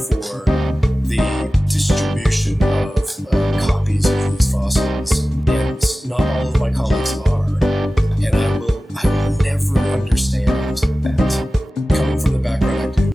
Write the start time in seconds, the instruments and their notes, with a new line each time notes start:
0.12 kick, closed hi-hat, cowbell
0.33 tonewheel organ C3, closed hi-hat
0.47 fingered electric bass D2, clean electric guitar G3 C4 D#4 G4, tonewheel organ G3 C4 D#4, upright piano D#4 G4 C5 D#5, kick, open hi-hat
0.69 tonewheel organ C3, upright piano C5 D#5
0.83 fingered electric bass C2, kick, cross-stick, closed hi-hat, cowbell
1.04 tonewheel organ C3, closed hi-hat
1.18 tonewheel organ G3 C4 D#4, clean electric guitar G3 C4 D#4 G4, upright piano D#4 G4 C5 D#5, kick, open hi-hat
1.40 tonewheel organ C4 D#4, closed hi-hat
1.54 fingered electric bass G1, kick, closed hi-hat
1.75 tonewheel organ G2 D3, closed hi-hat
1.89 tonewheel organ G3 B3 D4, clean electric guitar G3 B3 D4 G4, upright piano D4 G4 B4 D5, kick, closed hi-hat
2.11 tonewheel organ G2 D3, closed hi-hat
2.25 fingered electric bass G#1, kick, cross-stick, closed hi-hat, cowbell
2.45 tonewheel organ G2 D3, closed hi-hat
2.60 fingered electric bass G1, tonewheel organ G3 B3 D4, clean electric guitar G3 B3 D4 G4, upright piano D4 G4 B4 D5, kick, closed hi-hat
2.82 tonewheel organ G2 D3
2.96 kick, closed hi-hat, cowbell
3.18 tonewheel organ G2 D3, closed hi-hat
3.32 fingered electric bass G#1, tonewheel organ G3 B3 D4, clean electric guitar G3 B3 D4 G4, upright piano D4 G4 B4 D5, kick, open hi-hat
3.53 tonewheel organ G2 D3, clean electric guitar G3 B3 D4 G4, upright piano B4 D5, closed hi-hat
3.68 fingered electric bass G1, kick, cross-stick, closed hi-hat, cowbell
3.89 tonewheel organ G2 D3, closed hi-hat
4.03 tonewheel organ G3 B3 D4, clean electric guitar G3 B3 D4 G4, upright piano D4 G4 B4 D5, kick, open hi-hat
4.25 tonewheel organ G2 D3
4.40 fingered electric bass C2, kick, closed hi-hat
4.61 tonewheel organ C3, closed hi-hat
4.75 tonewheel organ G3 C4 D#4, clean electric guitar G3 C4 D#4 G4, upright piano D#4 G4 C5 D#5, kick, cross-stick, closed hi-hat
4.97 tonewheel organ C3
5.11 fingered electric bass D2, kick, cross-stick, closed hi-hat, cowbell
5.31 tonewheel organ C3, closed hi-hat
5.47 fingered electric bass C2, tonewheel organ G3 C4 D#4, clean electric guitar G3 C4 D#4 G4, upright piano D#4 G4 C5 D#5, kick, closed hi-hat
5.69 tonewheel organ C3
5.83 kick, closed hi-hat, cowbell
6.05 tonewheel organ C3, closed hi-hat
6.18 fingered electric bass D2, clean electric guitar G3 C4 D#4 G4, tonewheel organ G3 C4 D#4, upright piano D#4 G4 C5 D#5, kick, closed hi-hat
6.40 tonewheel organ C3, upright piano C5 D#5, closed hi-hat
6.54 fingered electric bass C2, kick, cross-stick, closed hi-hat, cowbell
6.76 tonewheel organ C3, closed hi-hat
6.89 tonewheel organ G3 C4 D#4, clean electric guitar G3 C4 D#4 G4, upright piano D#4 G4 C5 D#5, kick, open hi-hat
7.11 tonewheel organ C4 D#4, closed hi-hat
7.25 fingered electric bass G1, kick, closed hi-hat, cowbell
7.47 tonewheel organ G2 D3, closed hi-hat
7.61 tonewheel organ G3 B3 D4, clean electric guitar G3 B3 D4 G4, upright piano D4 G4 B4 D5, kick, closed hi-hat
7.82 tonewheel organ G2 D3
7.97 fingered electric bass G#1, kick, cross-stick, closed hi-hat, cowbell
8.17 tonewheel organ G2 D3, closed hi-hat
8.32 fingered electric bass G1, tonewheel organ G3 B3 D4, clean electric guitar G3 B3 D4 G4, upright piano D4 G4 B4 D5, kick, open hi-hat
8.54 tonewheel organ G2 D3, closed hi-hat
8.68 kick, closed hi-hat, cowbell
8.89 tonewheel organ G2 D3, closed hi-hat
9.03 fingered electric bass G#1, tonewheel organ G3 B3 D4, clean electric guitar G3 B3 D4 G4, upright piano D4 G4 B4 D5, kick, closed hi-hat
9.25 tonewheel organ G2 D3, upright piano B4 D5, closed hi-hat
9.40 fingered electric bass G1, kick, cross-stick, closed hi-hat, cowbell
9.61 tonewheel organ G2 D3, closed hi-hat
9.75 clean electric guitar G3 B3 D4 G4, tonewheel organ G3 B3 D4, upright piano D4 G4 B4 D5, kick, open hi-hat
9.97 tonewheel organ G2 D3, muted clean electric guitar stroke
10.12 fingered electric bass C2, clean electric guitar C3, kick, closed hi-hat
10.33 tonewheel organ C3, closed hi-hat
10.47 clean electric guitar A#2 G3 C4 D#4 G4, tonewheel organ G3 C4 D#4, upright piano D#4 G4 C5 D#5, kick, cross-stick, closed hi-hat
10.68 tonewheel organ C3, closed hi-hat
10.82 fingered electric bass D2, kick, cross-stick, closed hi-hat, cowbell
11.03 tonewheel organ C3, clean electric guitar C3, closed hi-hat
11.18 fingered electric bass C2, clean electric guitar D#3 G3 C4 D#4 G4, tonewheel organ G3 C4 D#4, upright piano D#4 G4 C5 D#5, kick, closed hi-hat
11.40 tonewheel organ C3
11.54 kick, closed hi-hat, cowbell
11.76 tonewheel organ C3, clean electric guitar C3, closed hi-hat
11.90 fingered electric bass D2, clean electric guitar D#3 G3 C4 D#4 G4, tonewheel organ G3 C4 D#4, upright piano D#4 G4 C5 D#5, kick, closed hi-hat
12.12 tonewheel organ C3, upright piano C5 D#5
12.26 fingered electric bass C2, kick, cross-stick, closed hi-hat, cowbell
12.47 tonewheel organ C3, closed hi-hat
12.61 clean electric guitar G3 C4 D#4 G4, tonewheel organ G3 C4 D#4, upright piano D#4 G4 C5 D#5, kick, open hi-hat
12.83 tonewheel organ C4 D#4, closed hi-hat
12.97 fingered electric bass G1, clean electric guitar G3, kick, closed hi-hat